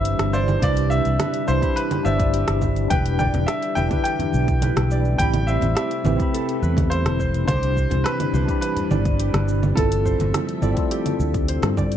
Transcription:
Already playing: G1 C3 E3 G3 D4 E4 G4 B4 C5 D5 E5 B5
0.05 closed hi-hat, shaker
0.19 G1, cross-stick, closed hi-hat
0.33 C5 D5, shaker
0.48 low conga, shaker
0.59 C2 D4 E4 G4, kick, closed hi-hat, shaker
0.63 B4 D5
0.77 closed hi-hat, shaker
0.90 E5, shaker
1.05 C2, closed hi-hat, shaker
1.20 B4, cross-stick, closed hi-hat, low conga, shaker
1.34 closed hi-hat, shaker
1.46 C2 D4 E4 G4 B4 C5, shaker
1.60 D4 E4 G4 B5, kick, closed hi-hat, shaker
1.76 B4, closed hi-hat, shaker
1.91 closed hi-hat, low conga, shaker
2.03 G1 D4 E4 G4 C5 D5 E5, shaker
2.16 D4 E4 G4, kick, closed hi-hat, shaker
2.21 D5
2.34 G4, closed hi-hat, shaker
2.48 G1, cross-stick, closed hi-hat
2.62 kick, low conga, shaker
2.76 closed hi-hat, shaker
2.88 E1 D3 E3 D4 E4 G4 B4 G5, kick, closed hi-hat, high conga, shaker
2.93 B4
3.06 closed hi-hat, shaker
3.19 D5 G5, kick, low conga, shaker
3.34 E1, closed hi-hat, high conga, low conga, shaker
3.47 E5, cross-stick, closed hi-hat, shaker
3.62 closed hi-hat, shaker
3.75 E1 D4 E4 G4 B4 E5 G5, high conga, shaker
3.88 D4 E4 G4, kick, closed hi-hat, low conga, shaker
3.93 B4
4.04 G4 G5, closed hi-hat, shaker
4.19 closed hi-hat, low conga, shaker
4.33 B1, high conga, shaker
4.48 kick, closed hi-hat, shaker
4.62 B4, closed hi-hat, low conga, shaker
4.76 B1, cross-stick, closed hi-hat, high conga
4.91 D5, shaker
5.05 shaker
5.16 A1 C3 A3 C4 E4 G4 G5, kick, closed hi-hat, high conga, shaker
5.21 B5
5.34 closed hi-hat, low conga, shaker
5.47 C5 E5, shaker
5.61 A1, closed hi-hat, high conga, low conga, shaker
5.75 G4 E5, cross-stick, closed hi-hat, shaker
5.91 closed hi-hat, shaker
6.04 A1 C4 E4 G4 B4, high conga, low conga, shaker
6.17 C4 E4 G4, kick, closed hi-hat, shaker
6.22 B5
6.34 A4, closed hi-hat, shaker
6.49 closed hi-hat, shaker
6.62 E2 B4, high conga, shaker
6.77 kick, closed hi-hat, low conga, shaker
6.90 C5, closed hi-hat, shaker
7.05 E1, cross-stick, closed hi-hat, high conga
7.20 C5, kick, shaker
7.34 closed hi-hat, shaker
7.45 C2 E3 G3 D4 E4 G4 C5, kick, closed hi-hat, high conga, low conga, shaker
7.50 C5
7.63 closed hi-hat, shaker
7.77 kick, shaker
7.90 C2, closed hi-hat, high conga, low conga, shaker
8.04 B4, cross-stick, closed hi-hat, shaker
8.20 closed hi-hat, low conga, shaker
8.33 C2 D4 E4 G4 B4 C5, high conga, shaker
8.46 D4 E4 G4, kick, closed hi-hat, shaker
8.51 B5
8.61 B4, closed hi-hat, shaker
8.76 closed hi-hat, low conga, shaker
8.91 G1 D5, high conga, low conga, shaker
9.05 kick, closed hi-hat, shaker
9.19 G4, closed hi-hat, shaker
9.34 G1, cross-stick, closed hi-hat, high conga
9.48 shaker
9.63 low conga, shaker
9.73 G1 F3 A3 C4 E4 F4 A4, kick, closed hi-hat, shaker
9.77 A4 E5, high conga
9.92 closed hi-hat, shaker
10.05 C5, kick, shaker
10.20 G1, closed hi-hat, high conga, low conga, shaker
10.34 cross-stick, closed hi-hat, low conga, shaker
10.49 closed hi-hat, shaker
10.61 G1 C4 E4 F4 A4 D5, high conga, shaker
10.74 C4 E4 F4, kick, closed hi-hat, shaker
10.79 A4
10.91 G4, closed hi-hat, shaker
11.06 closed hi-hat, low conga, shaker
11.20 D2, high conga, shaker
11.34 kick, closed hi-hat, shaker
11.48 C5, closed hi-hat, shaker
11.62 G2, cross-stick, closed hi-hat, high conga, shaker
11.77 D5, kick, low conga, shaker
11.92 closed hi-hat, shaker

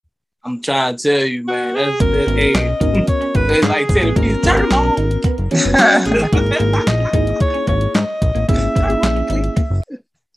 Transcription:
1.48 F#4
1.75 G#4
2.00 G#1 G#3 B3 C#4 F#4 A#4, kick, closed hi-hat
2.14 muted clean electric guitar stroke, closed hi-hat
2.27 G#1 B3 C#4 F#4 A#4, closed hi-hat
2.41 closed hi-hat
2.53 B1 D#5, muted clean electric guitar stroke, snare, clap, closed hi-hat
2.67 C#4
2.80 G#1 B3 C#4 D#4 F#4 A#4, kick, closed hi-hat
2.95 closed hi-hat
3.07 C#5, muted clean electric guitar stroke, kick, closed hi-hat
3.21 C#4, closed hi-hat
3.35 G#1 B3 B4, kick, closed hi-hat
3.49 closed hi-hat
3.62 G#2 G#3 G#4, snare, clap, closed hi-hat
3.89 G#1, muted clean electric guitar stroke, kick, closed hi-hat
4.02 A1 B3, closed hi-hat
4.16 G#1 G#3 B3 C#4 F#4 A#4, kick, closed hi-hat
4.30 muted clean electric guitar stroke, closed hi-hat
4.43 G#1 B3, kick, closed hi-hat
4.57 B3 C#4 F#4 A#4, closed hi-hat
4.71 B1, snare, clap, closed hi-hat
4.84 C#4
4.97 G#1 D#4, closed hi-hat
5.11 closed hi-hat
5.24 B3, kick, closed hi-hat
5.38 F#1, closed hi-hat
5.51 B3 C#4 F#4 C#5, muted clean electric guitar stroke, closed hi-hat
5.65 F#1 B3, closed hi-hat
5.78 F#4, muted clean electric guitar stroke, snare, clap, closed hi-hat
5.92 C#4
6.05 A1 C#4 G#4, closed hi-hat
6.19 closed hi-hat
6.33 G#1 A#3 D#4 E4 F#4 G#4 A#4, kick, closed hi-hat
6.46 muted clean electric guitar stroke, closed hi-hat
6.60 G#1 A#3 D#4 E4 G#4, closed hi-hat
6.73 closed hi-hat
6.87 A#1 D#5, snare, clap, closed hi-hat
7.00 C#4
7.13 G#1 A#3 D#4 E4 G#4, kick, closed hi-hat
7.27 closed hi-hat
7.40 C#5, muted clean electric guitar stroke, kick, closed hi-hat
7.54 C#4, closed hi-hat
7.67 G#1 A#3 C#5, kick, closed hi-hat
7.81 closed hi-hat
7.94 G#2 G#3 D#5, snare, clap, closed hi-hat
8.22 A#1, muted clean electric guitar stroke, kick, closed hi-hat
8.35 A1 A#3, closed hi-hat
8.48 G#1 G#3 A#3 C#4 E4 G#4 E5, kick, closed hi-hat
8.62 muted clean electric guitar stroke, closed hi-hat
8.75 G#1 A#3, kick, closed hi-hat
8.89 A#3 C#4 E4 G#4, closed hi-hat
9.03 A#1, snare, clap, closed hi-hat
9.16 C#4, closed hi-hat
9.30 G#1 D#4, closed hi-hat
9.44 closed hi-hat
9.56 A#3, kick, closed hi-hat
9.70 F#1

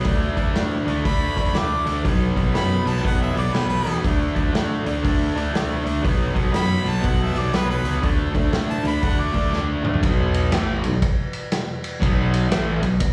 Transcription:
0.04 D2 D3 A3 D4, kick, open hi-hat
0.36 D2 D3 A3 D4, kick, open hi-hat
0.54 A2 D3 A3 D4, snare, open hi-hat
0.85 D2 D3 A3 D4, open hi-hat
1.04 D2 D3 A3 D4 B5, kick, open hi-hat
1.35 D2 D3 A3 D4, kick, open hi-hat
1.54 D2 D3 A3 D4 D6, snare, open hi-hat
1.86 D2 D3 A3 D4, open hi-hat
2.03 B1 B2 F#3 B3, kick, open hi-hat
2.35 B1 B2 F#3 B3, kick, open hi-hat
2.53 F#2 B2 F#3 B3 B5, snare, open hi-hat
2.85 B1 B2 F#3 B3 A5, open hi-hat
2.97 snare
3.03 B1 B2 F#3 B3 F#5, kick, open hi-hat
3.22 E5
3.34 B1 B2 F#3 B3 D5, open hi-hat
3.53 B1 B2 F#3 B3 B4, snare, open hi-hat
3.69 B4
3.85 E2 B2 F#3 B3, open hi-hat
4.03 D2 D3 A3 D4, kick, open hi-hat
4.35 D2 D3 A3 D4, kick, open hi-hat
4.53 A2 D3 A3 D4, snare, open hi-hat
4.85 D2 D3 A3 D4, open hi-hat
5.03 D2 D3 A3 D4, kick, open hi-hat
5.35 D2 D3 A3 D4, open hi-hat
5.53 D2 D3 A3 D4, snare, open hi-hat
5.83 D2 D3 A3 D4, open hi-hat
6.03 B1 B2 F#3 B3, kick, open hi-hat
6.34 B1 B2 F#3 B3, kick, open hi-hat
6.52 F#2 B2 F#3 B3 B5, snare, open hi-hat
6.84 B1 B2 F#3 B3, open hi-hat
6.89 A5
7.02 B1 B2 F#3 B3, kick, open hi-hat
7.06 F#5
7.23 E5
7.33 B1 B2 F#3 B3, open hi-hat
7.38 D5
7.52 B1 B2 F#3 B3 B4, snare, open hi-hat
7.70 B4
7.83 C#2 B2 F#3 B3, open hi-hat
8.01 D2 D3 A3 D4, kick, open hi-hat
8.33 D2 D3 A3 D4, kick, open hi-hat
8.52 A2 D3 A3 D4, snare, open hi-hat
8.70 A5
8.83 D2 D3 A3 D4 B5, open hi-hat
9.02 D2 D3 A3 D4 F#5, kick, open hi-hat
9.20 D5
9.33 D2 D3 A3 D4, kick, open hi-hat
9.52 D2 D3 A3 D4, snare
9.83 D2 D3 A3 D4, mid tom
9.94 floor tom
10.02 B1 B2 F#3 B3, kick, ride
10.34 ride
10.52 A1 A2 E3 A3, snare, ride
10.83 B1 B2 F#3, ride
11.02 kick, ride
11.33 ride
11.52 snare, ride
11.84 ride
12.00 B1 B2 F#3 B3, kick, ride
12.34 ride
12.50 A1 A2 E3 A3, snare, ride
12.81 B1 B2 F#3, ride
13.00 kick, ride

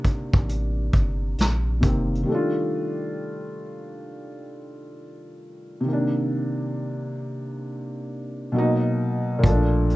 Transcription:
Already playing: C3 D#3 A#3 D4
0.04 kick, closed hi-hat
0.33 A1, kick
0.49 closed hi-hat
0.93 G1, kick, closed hi-hat
1.38 A#1, snare, closed hi-hat
1.81 F#1 C3 D#3 A#3, kick, closed hi-hat
1.87 C4
2.15 closed hi-hat
2.23 D#3 G3
2.29 A3 D4
2.34 F4
5.81 C3
5.85 D#3 A#3
5.93 D4
8.52 B2 F#3 A#3
8.58 D#4
9.39 A#2
9.43 A#1 F3 A3, kick, closed hi-hat
9.51 D4
9.90 closed hi-hat

